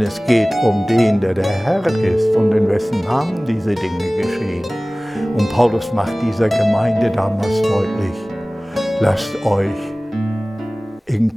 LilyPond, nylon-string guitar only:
\new Staff \with { instrumentName = "Nylon-string guitar" } { \time 2/4 \key a \phrygian \tempo 4 = 66 e8 <d' e' gis'>8 b,8 <d' e' gis'>8 | a,8 <a cis' e'>8 e,8 <a cis' e'>8 | g,8 <g bes g'>8 d8 <a bes g'>8 | e,8 <g bes e'>8 e,8 <g bes e'>8 |
a,8 <g a cis'>8 e,8 <g a cis'>8 | d8 <d' e' f'>8 a,8 <d' e' f'>8 | }